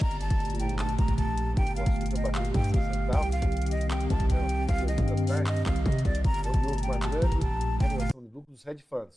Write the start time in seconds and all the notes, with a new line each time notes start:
0.01 G1 A#2 A3 G4 A#5, kick, closed hi-hat, impact
0.11 closed hi-hat
0.21 A5, closed hi-hat
0.30 G1, kick, closed hi-hat
0.40 closed hi-hat
0.45 closed hi-hat
0.50 closed hi-hat
0.55 closed hi-hat
0.59 G5, closed hi-hat
0.69 closed hi-hat
0.79 A5, clap, closed hi-hat
0.89 closed hi-hat
0.98 G1 A#5, kick, closed hi-hat
1.08 kick, closed hi-hat
1.18 A5, kick, closed hi-hat
1.28 A#1
1.37 closed hi-hat
1.57 G1 G5, kick, closed hi-hat
1.67 closed hi-hat
1.76 F5, closed hi-hat
1.86 G1, kick, closed hi-hat
1.96 closed hi-hat
2.01 closed hi-hat
2.06 closed hi-hat
2.11 closed hi-hat
2.15 D#5, closed hi-hat
2.25 closed hi-hat
2.35 F5, clap, closed hi-hat
2.45 closed hi-hat
2.54 G2 G5, kick, closed hi-hat
2.64 closed hi-hat
2.74 G1 F5, kick, closed hi-hat
2.93 closed hi-hat
3.13 C2 D#3 C4 G5, kick, closed hi-hat
3.23 closed hi-hat
3.32 F5, closed hi-hat
3.42 C2, kick, closed hi-hat
3.52 closed hi-hat
3.57 closed hi-hat
3.62 closed hi-hat
3.66 closed hi-hat
3.71 D#5, closed hi-hat
3.81 closed hi-hat
3.91 G5, clap, closed hi-hat
4.00 closed hi-hat
4.10 C2 A5, kick, closed hi-hat
4.20 kick, closed hi-hat
4.30 G5, kick, closed hi-hat
4.49 closed hi-hat
4.68 C2 F5, kick, closed hi-hat
4.78 closed hi-hat
4.88 D#5, closed hi-hat
4.98 G2, kick, closed hi-hat
5.08 closed hi-hat
5.17 closed hi-hat
5.27 D5, open hi-hat
5.37 closed hi-hat
5.47 D#5, clap, closed hi-hat
5.56 closed hi-hat
5.66 C2 F5, kick, clap, closed hi-hat
5.76 closed hi-hat
5.86 C3 D#5, kick, closed hi-hat
5.92 closed hi-hat
5.99 closed hi-hat
6.05 C2 D5, kick, closed hi-hat
6.15 closed hi-hat
6.24 G1 A#2 A3 A#5, kick, closed hi-hat
6.34 closed hi-hat
6.44 A5, closed hi-hat
6.54 G1, kick, closed hi-hat
6.63 closed hi-hat
6.68 closed hi-hat
6.73 closed hi-hat
6.78 closed hi-hat
6.83 G5, closed hi-hat
6.93 closed hi-hat
7.02 A5, clap, closed hi-hat
7.12 closed hi-hat
7.22 G1 A#5, kick, closed hi-hat
7.32 kick, closed hi-hat
7.41 A5, kick, closed hi-hat
7.51 A#1
7.61 closed hi-hat
7.80 G1 G5, kick, closed hi-hat
7.90 closed hi-hat
7.99 F5, closed hi-hat